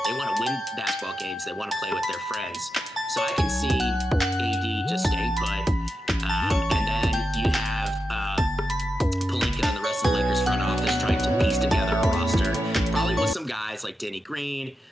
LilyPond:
<<
  \new Staff \with { instrumentName = "Synth bell" } { \time 4/4 \key b \dorian \tempo 4 = 144 <a'' a'''>4 <g'' g'''>4 <g'' g'''>2 | <a'' a'''>8. <b'' b'''>2~ <b'' b'''>16 <a'' a'''>8 <cis'' cis'''>8 | <gis'' gis'''>4 <fis'' fis'''>4 <fis'' fis'''>2 | <a'' a'''>8. <b'' b'''>2~ <b'' b'''>16 <a'' a'''>8 <cis'' cis'''>8 |
<a'' a'''>4 <g'' g'''>4 <g'' g'''>2 | <a'' a'''>8. <b'' b'''>2~ <b'' b'''>16 <a'' a'''>8 <cis'' cis'''>8 | <gis'' gis'''>4 <fis'' fis'''>4 <fis'' fis'''>2 | <a'' a'''>8. <b'' b'''>2~ <b'' b'''>16 <a'' a'''>8 <cis'' cis'''>8 | }
  \new Staff \with { instrumentName = "Soft synth lead" } { \time 4/4 \key b \dorian r1 | r1 | r1 | r1 |
r1 | r1 | b'4 r4. cis''4. | e''4 r2. | }
  \new Staff \with { instrumentName = "String section" } { \time 4/4 \key b \dorian << { r1 | r1 | r1 | r1 |
r1 | r1 | cis''1~ | cis''1 | } \\ { r1 | r1 | r1 | r1 |
r1 | r1 | <b d' fis'>1 | <a cis' e'>1 | } >> }
  \new Staff \with { instrumentName = "Grand piano" } { \clef bass \time 4/4 \key b \dorian r1 | r1 | r1 | r1 |
r1 | r1 | b,4 b,8 fis8 b,8 b8 b,8 cis'8 | a,4 a,8 e8 a,8 a8 a,8 cis'8 | }
  \new Staff \with { instrumentName = "808-style bass" } { \clef bass \time 4/4 \key b \dorian r1 | r1 | b,,8 d,16 b,,4 fis,4.~ fis,16 fis8 | a,,4. a,,8 r8 a,,8. a,16 a,,8 |
g,,8. g,,4 g,,4. a,,16. g,,16. | fis,,4. fis,4 fis,,8 r4 | b,,2 d,8 b,,8 b,16 b,,8. | a,,8. e,8. a,,8 r8 a,,4 a,16 a,,16 | }
  \new DrumStaff \with { instrumentName = "Drums" } \drummode { \time 4/4 hh8. hh16 hh8 hh8 <hc hh>16 hh8 hh16 r4 | hh8 ss16 hh16 hh8 hh8 hh8 hc16 hh16 r8 hh16 hh16 | <hh bd>8. <hh bd>16 hh8 hh16 bd16 <hc hh>16 hh8 hh16 r4 | <hh bd>8. hh16 hh8 <hh bd>8 hh8 <hc bd>16 hh16 r8 <hh bd>8 |
<hh bd>8. <hh bd>16 hh8 hh16 bd16 <hc hh>16 hh8 hh16 r4 | <hh bd>8 ss16 hh16 hh8 <hh bd>8 hh8 <hc bd>16 hh16 <bd sn>4 | <hh bd>8. hh16 hh8. hh16 hc8 bd16 hh16 r16 bd16 hh8 | <hh bd>8 ss16 <hh bd>16 hh8 bd16 hh16 hh8 <hc hh bd>16 hh16 r8. hh16 | }
>>